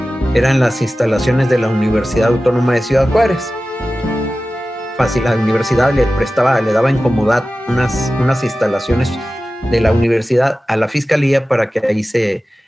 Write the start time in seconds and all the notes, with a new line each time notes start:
Already playing: G1 G2 D#3 G3 C4 D#4 G4
0.00 D#5
0.21 C2 C3 D#3 G3 C4 D#4 G4 C5 F5
0.48 G5
0.72 G5
0.97 D#5
1.16 C2 C3 F3 G#3 C4 F4 G#4 C5
1.20 F5
1.45 G5
1.68 F5
1.89 C2 C3 F3 G#3 C4 F4 G#4 D#5
2.12 C2 C3 F3 G#3 C4 F4 G#4 D5
2.39 F4 G#4 C5
2.90 B1
2.96 C2
3.02 C#2
3.08 D2 D3 F3 A3 D4 F4 A4 D5
3.79 A1 A2 F3 A3 D4 F4 A4 F5
4.03 D2 D3 F3 A3 D4 F4 A4 D5
4.29 G5
4.53 F5
4.77 A5
5.00 G1 G2 D3 G3 B3 D4 G4 B4 D5 G5
5.72 D2 D3 G3 B3 D4 G4 B4
5.96 G1 G2 D3 G3 B3 D4 G4 B4
6.46 F4
6.94 C2 C3 D3 G3 C4 D4 D#4 G4 C5 D5
7.22 D#5
7.46 F5
7.68 G1 G2 D3 G3 C4 D4 D#4 C5 G5
7.93 C2 C3 D3 G3 C4 D4 D#4 C5 D5 D#5 B5
8.20 C6
8.43 D6
8.68 D6
8.90 F2 C3 F3 G#3 C4 F4 G4 G#4 F5 G#5 C6
9.17 C6
9.38 F4 G#5
9.62 C2 C3 F3 G#3 C4 F4 G#4 G#5
9.86 F2 C3 F3 G#3 C4 F4 G#4 C5 G5